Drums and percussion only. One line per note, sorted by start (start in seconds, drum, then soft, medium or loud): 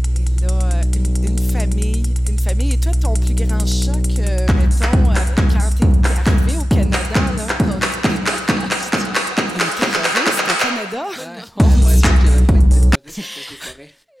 0.04 closed hi-hat medium
0.16 closed hi-hat soft
0.27 closed hi-hat medium
0.38 closed hi-hat soft
0.49 closed hi-hat medium
0.60 closed hi-hat soft
0.71 closed hi-hat medium
0.83 closed hi-hat soft
0.93 closed hi-hat medium
1.05 closed hi-hat soft
1.15 closed hi-hat medium
1.27 closed hi-hat soft
1.38 closed hi-hat medium
1.49 closed hi-hat medium
1.60 closed hi-hat medium
1.72 closed hi-hat soft
1.82 closed hi-hat medium
1.94 closed hi-hat medium
2.04 closed hi-hat medium
2.16 closed hi-hat medium
2.27 closed hi-hat medium
2.38 closed hi-hat soft
2.49 closed hi-hat medium
2.60 closed hi-hat medium
2.71 closed hi-hat medium
2.83 closed hi-hat medium
2.93 closed hi-hat medium
3.05 closed hi-hat medium
3.15 closed hi-hat medium
3.27 closed hi-hat medium
3.38 closed hi-hat medium
3.49 closed hi-hat medium
3.60 closed hi-hat medium
3.72 closed hi-hat medium
3.82 closed hi-hat medium
3.94 closed hi-hat medium
4.04 closed hi-hat medium
4.16 closed hi-hat medium
4.27 closed hi-hat medium
4.38 closed hi-hat medium
4.49 kick loud
4.49 clap soft
4.49 closed hi-hat medium
4.60 closed hi-hat medium
4.71 open hi-hat loud
4.83 clap soft
4.83 closed hi-hat medium
4.93 kick loud
4.93 closed hi-hat medium
5.05 closed hi-hat medium
5.15 clap medium
5.15 open hi-hat loud
5.27 closed hi-hat medium
5.38 kick loud
5.38 clap medium
5.38 closed hi-hat medium
5.49 closed hi-hat medium
5.60 open hi-hat loud
5.72 closed hi-hat medium
5.82 kick loud
5.82 closed hi-hat medium
5.94 closed hi-hat medium
6.04 clap medium
6.04 open hi-hat loud
6.16 closed hi-hat medium
6.26 kick loud
6.26 clap medium
6.26 closed hi-hat loud
6.38 closed hi-hat medium
6.49 open hi-hat loud
6.60 closed hi-hat medium
6.71 kick loud
6.71 closed hi-hat medium
6.83 closed hi-hat medium
6.93 clap medium
6.93 open hi-hat loud
7.05 closed hi-hat medium
7.15 kick loud
7.15 clap medium
7.15 closed hi-hat medium
7.27 closed hi-hat medium
7.38 open hi-hat loud
7.49 clap medium
7.49 closed hi-hat medium
7.60 kick loud
7.60 closed hi-hat loud
7.71 closed hi-hat medium
7.82 clap medium
7.82 open hi-hat loud
7.94 closed hi-hat medium
8.04 kick loud
8.04 clap medium
8.04 closed hi-hat medium
8.16 closed hi-hat medium
8.26 clap medium
8.26 open hi-hat loud
8.38 closed hi-hat medium
8.49 kick loud
8.49 clap medium
8.49 closed hi-hat medium
8.60 closed hi-hat medium
8.71 clap medium
8.71 open hi-hat loud
8.83 closed hi-hat medium
8.93 kick loud
8.93 clap medium
8.93 closed hi-hat medium
9.05 closed hi-hat medium
9.15 clap medium
9.15 open hi-hat loud
9.27 closed hi-hat medium
9.38 kick loud
9.38 clap medium
9.38 closed hi-hat medium
9.49 closed hi-hat medium
9.60 clap medium
9.60 open hi-hat loud
9.72 closed hi-hat medium
9.82 kick loud
9.82 clap medium
9.82 closed hi-hat medium
9.94 clap medium
9.94 closed hi-hat medium
10.04 clap medium
10.04 open hi-hat loud
10.16 clap medium
10.16 closed hi-hat medium
10.27 kick loud
10.27 clap medium
10.27 closed hi-hat medium
10.38 clap medium
10.38 closed hi-hat medium
10.49 clap loud
10.49 open hi-hat loud
10.60 clap medium
10.60 closed hi-hat medium
11.60 kick loud
11.60 closed hi-hat loud
11.60 crash loud
11.72 closed hi-hat medium
11.82 open hi-hat loud
11.94 closed hi-hat medium
12.04 kick loud
12.04 clap loud
12.04 closed hi-hat loud
12.16 closed hi-hat medium
12.27 open hi-hat medium
12.38 closed hi-hat medium
12.49 kick loud
12.49 closed hi-hat medium
12.60 closed hi-hat medium
12.71 open hi-hat loud
12.83 closed hi-hat medium